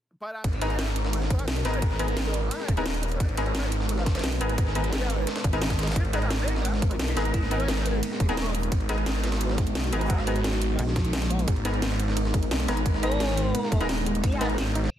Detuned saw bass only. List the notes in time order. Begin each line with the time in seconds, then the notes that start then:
0.44 G#1
0.62 G#1
1.48 B1
1.65 G#1
2.68 D#1
3.20 G#1
3.37 G#1
4.24 B1
4.41 G#1
5.96 G#1
6.13 G#1
6.99 B1
7.17 G#1
8.20 D#1
8.72 G#1
8.89 G#1
9.75 B1
9.93 G#1
11.48 G#1
11.65 G#1
12.51 B1
12.68 G#1
13.72 D#1
14.24 G#1
14.41 G#1